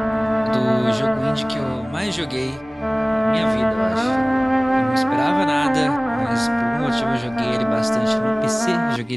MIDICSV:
0, 0, Header, 1, 3, 480
1, 0, Start_track
1, 0, Tempo, 1156069
1, 1153, Time_signature, 4, 2, 24, 8
1, 2109, Tempo, 1171875
1, 3699, End_track
2, 0, Start_track
2, 0, Title_t, "Duduk"
2, 0, Program_c, 0, 69
2, 0, Note_on_c, 0, 57, 73
2, 915, Note_off_c, 0, 57, 0
2, 1158, Note_on_c, 0, 57, 87
2, 1633, Note_on_c, 0, 60, 86
2, 1639, Note_off_c, 0, 57, 0
2, 2112, Note_on_c, 0, 62, 97
2, 2118, Note_off_c, 0, 60, 0
2, 2349, Note_on_c, 0, 60, 84
2, 2355, Note_off_c, 0, 62, 0
2, 2441, Note_on_c, 0, 62, 66
2, 2448, Note_off_c, 0, 60, 0
2, 2479, Note_on_c, 0, 60, 66
2, 2485, Note_off_c, 0, 62, 0
2, 2517, Note_on_c, 0, 58, 67
2, 2523, Note_off_c, 0, 60, 0
2, 2554, Note_on_c, 0, 60, 62
2, 2561, Note_off_c, 0, 58, 0
2, 2593, Note_on_c, 0, 58, 80
2, 2599, Note_off_c, 0, 60, 0
2, 2813, Note_on_c, 0, 60, 66
2, 2820, Note_off_c, 0, 58, 0
2, 2846, Note_on_c, 0, 58, 68
2, 2852, Note_off_c, 0, 60, 0
2, 2894, Note_on_c, 0, 57, 67
2, 2900, Note_off_c, 0, 58, 0
2, 2926, Note_on_c, 0, 58, 66
2, 2933, Note_off_c, 0, 57, 0
2, 2960, Note_off_c, 0, 58, 0
2, 3042, Note_on_c, 0, 58, 56
2, 3070, Note_on_c, 0, 57, 82
2, 3076, Note_off_c, 0, 58, 0
2, 3553, Note_on_c, 0, 58, 69
2, 3559, Note_off_c, 0, 57, 0
2, 3699, Note_off_c, 0, 58, 0
2, 3699, End_track
3, 0, Start_track
3, 0, Title_t, "String section"
3, 0, Program_c, 1, 48
3, 0, Note_on_c, 1, 50, 43
3, 3699, Note_off_c, 1, 50, 0
3, 3699, End_track
0, 0, End_of_file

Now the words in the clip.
Do jogo indie que eu mais joguei na minha vida, eu acho. Eu não esperava nada, mas por algum motivo eu joguei ele bastante no PC, joguei